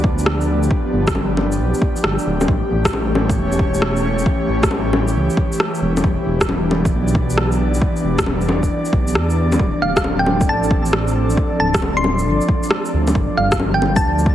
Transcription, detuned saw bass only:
0.00 0.70 D2 medium
0.93 1.61 G1 medium
1.60 1.73 B1 medium
2.04 2.18 G1 medium
2.26 2.47 D1 loud
2.48 2.62 A1 loud
2.71 3.39 A1 medium
3.37 4.25 E1 medium
4.48 5.17 A1 medium
5.15 5.29 C#2 medium
5.82 6.03 E1 medium
6.04 6.18 E1 loud
6.26 6.94 E1 medium
6.93 7.81 B1 medium
8.04 8.70 E1 medium
8.93 9.17 B1 medium
9.15 9.59 E2 medium
9.59 9.73 D1 medium
9.82 10.50 D1 medium
10.49 11.37 A1 medium
11.60 12.28 D1 medium
12.27 12.40 G1 medium
12.94 13.14 D2 medium
13.15 13.29 G1 loud
13.38 14.06 G1 medium
14.04 14.35 D2 medium

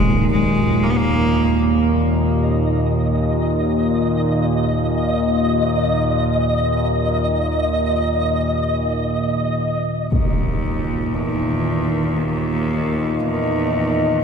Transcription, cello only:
0.00 0.30 G#3 loud
0.32 0.85 G#3 medium
0.83 0.91 A#3 medium
0.90 0.98 B3 medium
0.97 1.60 A#3 loud
10.12 11.14 D#2 medium
11.13 12.19 E2 medium
12.17 13.22 D#2 medium
13.20 14.23 E2 medium

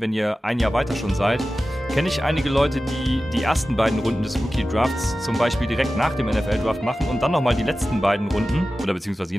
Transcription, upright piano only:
0.60 1.37 A#2 medium
0.60 1.22 A#3 medium
0.60 1.23 D4 medium
0.60 1.23 F4 medium
0.60 1.23 A4 medium
1.88 2.32 A#3 medium
1.88 2.33 D4 medium
1.88 2.33 F4 medium
1.88 2.33 A4 medium
2.57 3.33 C3 medium
2.57 3.19 C4 medium
2.57 3.20 D#4 medium
2.57 3.20 G4 medium
2.57 3.20 A#4 medium
3.85 4.30 C4 medium
3.85 3.91 D4 medium
3.85 4.30 G4 medium
3.85 4.31 A4 medium
3.92 4.33 D#4 medium
4.54 5.31 D#3 medium
4.54 5.16 C4 medium
4.54 5.16 D#4 medium
4.54 5.17 F#4 medium
4.54 5.17 A#4 medium
5.84 6.28 C4 medium
5.84 6.28 D#4 medium
5.84 6.28 F#4 medium
5.84 6.28 A4 medium
6.51 6.72 C4 loud
6.51 6.73 D#4 medium
6.51 6.73 F4 medium
6.59 6.77 A4 medium
7.01 7.22 C4 medium
7.01 7.23 D#4 medium
7.01 7.23 F4 medium
7.09 7.26 A4 medium
7.50 7.71 C4 medium
7.50 7.71 D#4 loud
7.50 7.71 F4 medium
7.50 7.71 A4 loud
7.81 7.94 C4 medium
7.81 7.94 D#4 medium
7.81 7.94 F4 loud
7.81 7.94 A4 medium
8.29 8.42 C4 medium
8.29 8.43 D#4 loud
8.29 8.43 F4 medium
8.29 8.43 A4 medium
8.48 8.87 A#2 medium
8.48 8.76 A#3 medium
8.48 8.76 D4 medium
8.48 8.76 F4 medium
8.48 8.77 A4 medium

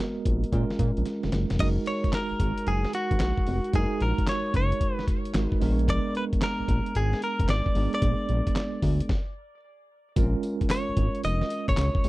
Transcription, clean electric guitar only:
1.60 1.67 D#5 loud
1.87 2.14 C#5 loud
2.15 2.69 A#4 medium
2.68 2.94 G#4 loud
2.95 3.75 F#4 medium
3.75 4.02 G#4 medium
4.02 4.29 A#4 medium
4.29 4.55 C#5 medium
4.57 5.05 C#5 medium
5.90 6.16 D5 loud
6.17 6.24 B4 loud
6.44 6.98 A#4 loud
6.96 7.21 G#4 loud
7.24 7.48 A#4 medium
7.50 7.93 D5 loud
7.95 9.60 D5 medium
10.71 11.21 C#5 loud
11.25 11.66 D#5 loud
11.69 12.09 C#5 loud

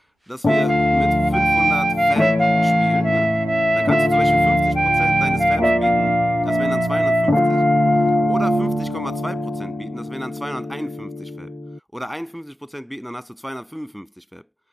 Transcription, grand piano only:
0.44 2.13 D3 medium
0.44 2.14 A3 medium
0.49 2.16 F4 medium
2.16 3.86 E3 medium
2.16 3.85 A3 medium
2.20 3.87 C#5 medium
3.87 5.56 D3 medium
3.87 5.57 A3 medium
3.91 5.58 F4 medium
5.59 7.28 A#3 medium
5.59 7.29 F4 medium
5.63 7.30 D5 medium
7.28 10.42 D3 medium
7.32 10.46 A3 medium
7.36 10.51 F4 medium

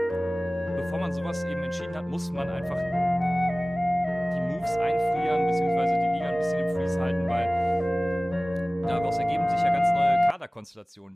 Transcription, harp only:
0.00 0.15 F#2 soft
0.00 0.15 A#3 soft
0.00 0.15 D#4 soft
0.00 0.15 A#4 soft
0.10 4.00 F2 soft
0.66 1.77 F3 soft
0.66 1.78 F4 soft
0.66 1.78 A4 soft
1.78 2.91 F3 soft
1.78 2.92 F4 soft
1.78 2.92 A4 soft
2.35 4.66 C2 soft
2.92 4.06 F3 soft
2.92 4.06 F4 soft
2.92 4.06 A4 soft
4.06 5.14 F3 soft
4.06 7.97 F4 soft
4.06 4.66 A4 soft
4.63 8.53 A#1 soft
5.16 6.20 F3 soft
5.16 6.20 C#4 soft
5.16 6.21 A#4 soft
6.21 7.27 F3 soft
6.21 7.28 C#4 soft
6.21 7.28 A#4 soft
6.75 8.88 F2 soft
7.28 8.30 F3 soft
7.28 8.31 C#4 soft
7.28 8.31 A#4 soft
8.31 9.34 F3 soft
8.31 8.88 C#4 soft
8.31 8.88 A#4 soft
8.83 10.31 A1 soft
9.35 10.31 F3 soft
9.35 10.31 D#4 soft
9.35 10.31 C5 soft

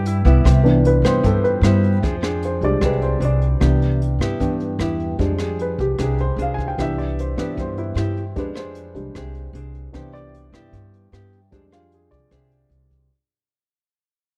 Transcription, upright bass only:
0.00 0.21 G2 medium
0.25 0.43 C2 medium
0.45 1.00 C2 medium
1.02 1.21 G2 medium
1.23 1.60 G2 medium
1.61 1.99 G2 medium
2.02 2.58 F2 medium
2.61 2.80 C2 medium
2.81 3.18 C2 medium
3.20 3.58 C2 medium
3.61 4.16 C2 medium
4.19 4.38 G2 medium
4.40 4.77 G2 medium
4.79 5.16 E2 medium
5.19 5.74 F2 medium
5.79 5.97 C2 medium
5.99 6.35 C2 medium
6.36 6.74 C2 medium
6.78 7.33 C2 medium
7.36 7.55 G2 medium
7.57 7.93 G2 medium
7.95 8.32 G2 medium
8.36 8.91 F2 medium
8.95 9.13 C2 medium
9.15 9.52 C2 medium
9.53 9.90 C2 medium
9.94 10.49 C2 medium
10.52 10.71 G2 medium
10.72 11.09 G2 medium
11.12 11.49 G2 medium
11.52 12.07 F2 medium
12.11 12.30 C2 medium
12.31 12.68 C2 medium
12.70 13.07 C2 medium

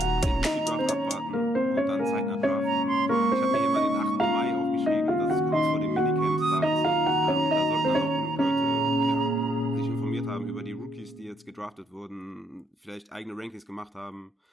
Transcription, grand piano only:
0.01 0.20 F#4 medium
0.01 0.20 F#5 medium
0.22 0.42 C#4 medium
0.22 0.42 C#5 medium
0.45 0.77 D#4 medium
0.45 0.77 D#5 medium
0.79 0.88 C4 medium
0.79 0.88 C5 medium
0.89 1.08 C#4 medium
0.89 1.08 C#5 medium
1.33 1.53 A#3 medium
1.33 1.52 A#4 medium
1.55 1.75 C4 medium
1.55 1.74 C5 medium
1.77 1.97 C#4 medium
1.77 1.96 C#5 medium
1.99 2.41 A#3 medium
1.99 2.41 A#4 medium
2.43 3.06 C#4 medium
2.43 3.05 C#5 medium
3.09 3.29 A#3 medium
3.09 3.28 A#4 medium
3.32 3.51 C4 medium
3.32 3.51 C5 medium
3.54 3.73 C#4 medium
3.54 3.73 C#5 medium
3.75 4.17 D#4 medium
3.75 4.17 D#5 medium
4.20 4.82 F4 medium
4.20 4.82 F5 medium
4.86 5.06 D#4 medium
4.86 5.05 D#5 medium
5.08 5.28 F4 medium
5.08 5.27 F5 medium
5.30 5.49 F#4 medium
5.30 5.49 F#5 medium
5.52 5.94 D#4 medium
5.52 5.94 D#5 medium
5.96 6.59 F#4 medium
5.96 6.58 F#5 medium
6.62 6.82 D#4 medium
6.62 6.81 D#5 loud
6.84 7.04 F4 medium
6.84 7.04 F5 medium
7.06 7.26 F#4 medium
7.06 7.26 F#5 medium
7.28 7.48 C#4 medium
7.28 7.47 C#5 medium
7.51 7.83 D#4 medium
7.51 7.82 D#5 medium
7.84 7.94 C4 medium
7.84 7.93 C5 medium
7.95 8.14 C#4 medium
7.95 8.14 C#5 medium
8.39 9.67 C#4 medium

